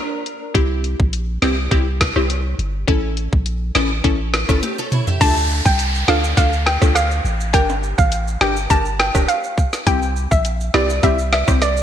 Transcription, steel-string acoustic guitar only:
Already playing: D4 A#4
4.49 C#4 A4
4.63 G4
4.78 C#4 A4
4.92 E4 C#5
5.07 G4 E5

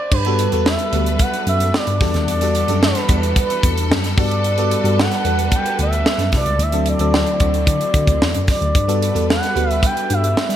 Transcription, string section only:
0.12 G3 D4 A4 B4
2.00 E3 G3 B3 A4
4.16 G3 D4 B4
6.59 D3 A3 C4 E4
8.73 G3 D4 A4 B4

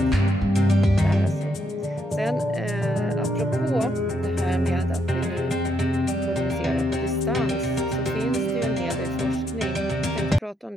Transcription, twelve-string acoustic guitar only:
Already playing: C3
0.13 C3
0.55 C3
0.70 G3
0.84 G4
0.98 D#3
1.12 G3
1.26 D3
1.54 G#3
1.82 D3
1.97 A#3
2.11 D3
2.39 D3
2.81 D3
2.96 G#3
3.10 D3
3.24 A#3
3.38 D3
3.52 C3
3.81 G#3
4.09 C3
4.23 C4
4.37 C3
4.66 C3
5.08 C3
5.22 G#3
5.36 C3
5.51 C4
5.65 C3
5.79 C3
6.07 G3
6.36 C3
6.50 A#3
6.64 C3
6.92 C3
7.35 C3
7.49 G3
7.63 C3
7.77 A#3
7.91 C3
8.06 C3
8.34 G3
8.62 C3
8.76 A#3
8.90 C3
9.19 C3
9.61 C3
9.75 G3
9.89 C3
10.03 A#3
10.18 C3
10.32 D3

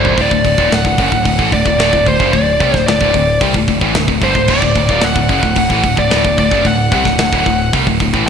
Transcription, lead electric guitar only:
Already playing: C5 D5
0.21 D5
0.74 F#5
1.26 F#5
1.53 D5
2.08 C5
2.33 D5
2.87 D5
4.24 C5
4.51 D5
5.04 F#5
5.58 F#5
5.99 D5
6.39 D5
6.66 F#5
6.94 F#5

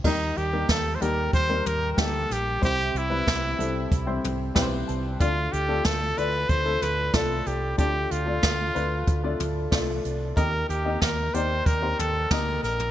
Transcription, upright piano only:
0.04 D#3 G3 A#3 D#4 A#4
0.53 G3 A#3 D#4 A#4
1.01 G3 A#3 D#4 G4
1.49 G3 A#3 D#4 A#4
1.97 G3 A#3 D#4 G4
2.61 C3 G3 C4 E4 C5
3.09 G3 C4 E4 B4
3.58 G3 C4 E4 A4
4.06 G3 C4 E4 C5
4.55 G3 C4 E4 B4 G5
4.62 C5
4.88 A5
5.20 D3 A3 D4 F4 D5
5.68 A3 D4 F4 A4
6.17 A3 D4 F4 D5
6.65 A3 D4 F4 A4
7.13 A3 D4 F4 D5
7.77 D3 A3 D4 F4 D5
8.26 A3 D4 F4 D5
8.75 A3 D4 F4 B4
9.23 A3 D4 F4 D5
9.71 A3 D4 F4 D5
10.36 D#3 A#3 D#4 G4 D#5
10.85 A#3 D#4 G4 D#5
11.34 A#3 D#4 G4 D5
11.82 A#3 D#4 G4 C5
12.31 A#3 D#4 G4 D#5

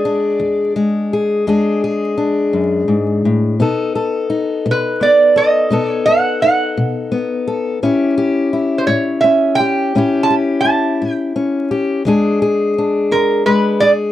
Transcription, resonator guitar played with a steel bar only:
Already playing: D5
4.71 B4
5.03 D5
5.37 D#5
5.90 C#5
6.06 F#5
6.42 F#5
8.78 C5
8.87 C#5
9.21 E5
9.55 G5
10.23 A5
10.61 A5
11.12 G5
13.12 A#4
13.46 B4
13.80 D5

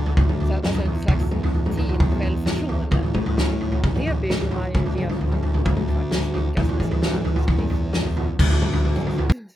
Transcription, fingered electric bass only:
Already playing: D3
0.17 D2
0.62 F#2
0.85 E2
1.08 E2
1.31 E2
2.00 E2
2.92 A1
3.15 A2
3.84 A1
4.75 D2
4.98 D2
5.66 D2
6.57 E2
6.80 E3
7.48 E2
8.39 D2

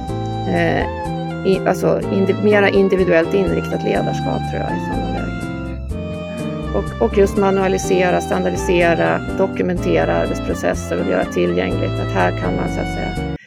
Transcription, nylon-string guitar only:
0.09 A3 E4 G4 C5
0.81 E4 G4 C5
1.05 E3
1.54 E4 G4 C5
2.02 A3 C#4 G4 A#4
2.52 C#4 G4 A#4
3.01 E3
3.24 C#4 G4 A#4
3.96 D3 F3 C4 E4
4.69 F3 C4 E4
4.94 A2
5.42 F3 C4 E4
5.90 F2 D#3 A3
6.39 D#3 A3 D4
6.87 C3
7.11 D#3 A3 D4
7.83 E3 B3 D4 G4
8.56 B3 D4 G4
8.79 B2
9.28 B3 D4 G4
9.77 A#2 G#3 C4 D4
10.26 G#3 C4 D4
10.75 F3
10.99 G#3 C4 D4
11.71 A2 G3 C4 E4
12.43 E3 A#3 C#4
12.68 F#2
13.17 E3 A#3 C#4

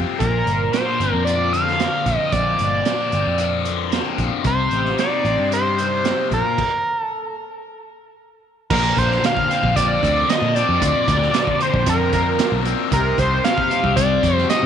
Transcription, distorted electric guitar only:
Already playing: G3 C4 F4
0.21 A#2
0.73 D4
1.00 C4
1.26 F3
1.52 D3
1.79 C4
2.06 F3
2.33 A#2
2.86 D4
3.13 C4
3.38 F3
3.65 D3
3.91 C4
4.19 F3
4.46 C3
4.98 D#4
5.25 C4
5.51 G3
5.79 C3
6.05 C4
6.32 A#2
8.71 A#2
8.97 D3
9.23 D3
9.49 C4
9.76 F3
10.03 C4
10.28 D4
10.56 C4
10.81 A#2
11.07 D3
11.34 D3
11.60 C4
11.86 F3
12.13 C4
12.39 D4
12.66 C4
12.93 C3
13.20 G3
13.46 C3
13.71 C4
13.98 G3
14.24 C4
14.49 D#4

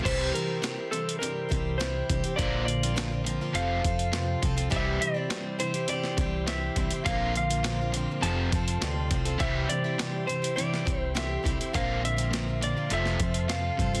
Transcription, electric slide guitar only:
0.05 C5
0.34 A#4
0.91 A4
1.19 A#4
1.78 C5
2.36 D5
2.65 D5
3.55 F5
4.76 E5
5.01 D5
5.60 C5
5.89 D5
6.48 E5
7.06 F5
7.37 F5
8.22 A5
9.40 E5
9.69 D5
10.27 C5
10.56 D5
10.99 C5
11.18 E5
11.75 F5
12.05 E5
12.64 D5
12.93 E5
13.50 F5

